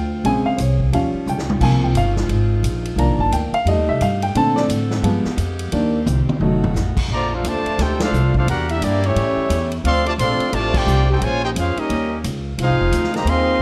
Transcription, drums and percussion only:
0.25 ride
0.58 hi-hat pedal, ride
0.80 kick
0.93 ride
1.27 hi-hat pedal, mid tom
1.38 snare
1.50 mid tom
1.61 kick, crash
1.95 hi-hat pedal, ride
2.16 snare
2.29 ride
2.64 hi-hat pedal, ride
2.85 ride
2.98 ride
3.19 kick
3.32 hi-hat pedal, ride
3.54 ride
3.67 ride
4.01 hi-hat pedal, ride
4.22 ride
4.35 ride
4.57 snare
4.70 hi-hat pedal, ride
4.91 snare
5.04 ride
5.25 snare
5.38 hi-hat pedal, ride
5.59 ride
5.72 ride
6.06 hi-hat pedal, high tom
6.29 high tom
6.40 floor tom
6.64 floor tom
6.75 snare, hi-hat pedal
6.97 kick, crash
7.44 hi-hat pedal, ride
7.66 ride
7.79 snare, ride
8.00 snare, ride
8.14 hi-hat pedal
8.34 kick
8.48 ride
8.69 ride
8.82 hi-hat pedal, ride
9.03 ride
9.16 ride
9.50 hi-hat pedal, ride
9.72 ride
9.85 ride
10.06 ride
10.19 hi-hat pedal, ride
10.40 ride
10.53 ride
10.74 kick, crash
10.87 hi-hat pedal
11.22 ride
11.56 hi-hat pedal, ride
11.77 ride
11.90 ride
12.24 hi-hat pedal, ride
12.58 ride
12.92 hi-hat pedal, ride
13.04 snare
13.14 snare, ride
13.27 ride

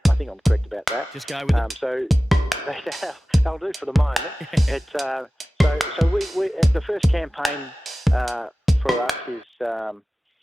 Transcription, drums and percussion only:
0.05 kick, closed hi-hat
0.46 kick, closed hi-hat
0.87 finger snap, closed hi-hat
1.28 closed hi-hat
1.49 kick
1.70 closed hi-hat
2.11 kick, closed hi-hat
2.31 kick, cross-stick
2.52 finger snap, closed hi-hat
2.92 open hi-hat
3.34 kick, closed hi-hat
3.74 closed hi-hat
3.96 kick
4.16 finger snap, closed hi-hat
4.57 kick, open hi-hat
4.99 closed hi-hat
5.40 closed hi-hat
5.60 kick, cross-stick
5.81 finger snap, closed hi-hat
6.01 kick
6.21 open hi-hat
6.63 kick, closed hi-hat
7.03 kick, closed hi-hat
7.45 finger snap, closed hi-hat
7.86 open hi-hat
8.07 kick
8.28 closed hi-hat
8.68 kick, closed hi-hat
8.89 cross-stick
9.09 finger snap, closed hi-hat

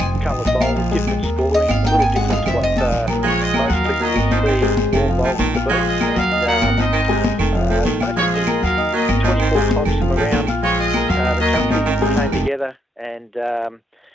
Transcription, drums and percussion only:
0.00 high conga, low conga
0.15 high conga, low conga, long guiro
0.30 high conga, low agogo
0.45 high conga, low timbale, short guiro
0.60 high conga, low agogo, short guiro, claves
0.76 low agogo, long guiro
0.91 high conga, low agogo
1.07 high conga, low timbale, low agogo, short guiro, claves
1.23 high conga, short guiro
1.38 high conga, low agogo, long guiro
1.54 high conga
1.68 high conga, low timbale, low agogo, short guiro, claves
1.84 high conga, short guiro
1.99 high timbale, low agogo, long guiro, claves
2.14 high conga, low agogo
2.20 high timbale
2.30 high conga, low timbale, short guiro
2.46 high conga, low conga, low agogo, short guiro, claves
2.51 low timbale
2.62 high conga, low conga, long guiro
2.76 high conga, low agogo
2.92 low conga, short guiro
3.03 low timbale
3.07 low conga, low agogo, short guiro, claves
3.13 low timbale
3.23 high conga, low agogo, long guiro
3.38 high conga, low agogo
3.54 high conga, low timbale, low agogo, short guiro, claves
3.70 high conga, short guiro
3.84 high conga, low agogo, long guiro
4.01 high conga
4.16 high conga, low timbale, low agogo, short guiro, claves
4.31 high conga, short guiro
4.46 high conga, low agogo, long guiro, claves
4.62 high conga, low agogo
4.77 high conga, low timbale, short guiro
4.93 high conga, low conga, low agogo, short guiro, claves
5.08 high conga, long guiro
5.24 high conga, low agogo
5.39 high conga, low timbale, short guiro
5.54 high conga, low agogo, short guiro, claves
5.70 low agogo, long guiro
5.85 high conga, low agogo
6.01 high conga, low timbale, low agogo, short guiro, claves
6.16 high conga, short guiro
6.32 high conga, low agogo, long guiro
6.47 high conga
6.62 high conga, low timbale, low agogo, short guiro, claves
6.78 high conga, short guiro
6.93 high conga, low agogo, long guiro, claves
7.08 high conga, low agogo
7.24 high conga, low timbale, short guiro
7.39 high conga, low conga, low agogo, short guiro, claves
7.55 high conga, long guiro
7.70 high conga, low agogo
7.85 high conga, low timbale, short guiro
8.00 high conga, low agogo, short guiro, claves
8.16 high conga, low agogo, long guiro
8.32 high conga, low agogo
8.47 high conga, low timbale, low agogo, short guiro, claves
8.63 high conga, short guiro
8.78 high conga, low agogo, long guiro
8.94 high conga
9.09 high conga, low timbale, low agogo, short guiro, claves
9.24 high conga, short guiro
9.40 high conga, low agogo, long guiro, claves
9.55 high conga, low agogo
9.71 high conga, low timbale, short guiro
9.85 high conga, low conga, low agogo, short guiro, claves
10.02 high conga, low conga, long guiro
10.16 high conga, low agogo
10.32 high conga, low timbale, short guiro
10.47 high conga, low agogo, short guiro, claves
10.63 high conga, low agogo, long guiro
10.78 high conga, low agogo
10.94 high conga, low timbale, low agogo, short guiro, claves
11.09 high conga, short guiro
11.25 high conga, low agogo, long guiro
11.40 high conga
11.55 high conga, low timbale, low agogo, short guiro, claves
11.71 high conga, short guiro
11.86 high timbale, low agogo, long guiro, claves
11.96 high timbale
12.01 high conga, low agogo
12.06 high timbale
12.16 high conga, high timbale, short guiro
12.26 low timbale
12.32 high conga, low conga, low agogo, short guiro, claves

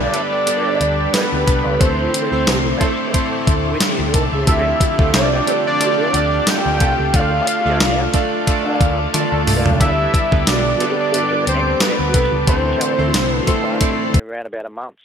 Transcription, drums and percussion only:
0.14 closed hi-hat
0.47 closed hi-hat
0.81 closed hi-hat
1.14 snare, closed hi-hat, tambourine
1.48 kick, closed hi-hat
1.81 kick, closed hi-hat
2.14 closed hi-hat
2.47 snare, closed hi-hat, tambourine
2.81 kick, closed hi-hat
3.14 kick, closed hi-hat
3.47 kick, closed hi-hat
3.80 snare, closed hi-hat, tambourine
4.14 kick, closed hi-hat
4.47 kick, closed hi-hat
4.81 kick, closed hi-hat
4.99 kick
5.14 snare, closed hi-hat, tambourine
5.47 closed hi-hat
5.81 closed hi-hat
6.14 closed hi-hat
6.47 snare, closed hi-hat, tambourine
6.80 kick, closed hi-hat
7.14 kick, closed hi-hat
7.47 closed hi-hat
7.80 snare, closed hi-hat, tambourine
8.14 kick, closed hi-hat
8.47 kick, closed hi-hat
8.81 kick, closed hi-hat
9.14 closed hi-hat, high tom
9.47 mid tom, open hi-hat
9.66 floor tom
9.81 kick, closed hi-hat
10.14 kick, closed hi-hat
10.32 kick
10.47 snare, closed hi-hat, tambourine
10.80 closed hi-hat
11.14 closed hi-hat
11.47 closed hi-hat
11.80 snare, closed hi-hat, tambourine
12.14 kick, closed hi-hat
12.47 kick, closed hi-hat
12.81 closed hi-hat
13.14 snare, closed hi-hat, tambourine
13.47 kick, closed hi-hat
13.81 kick, closed hi-hat
14.14 kick, closed hi-hat

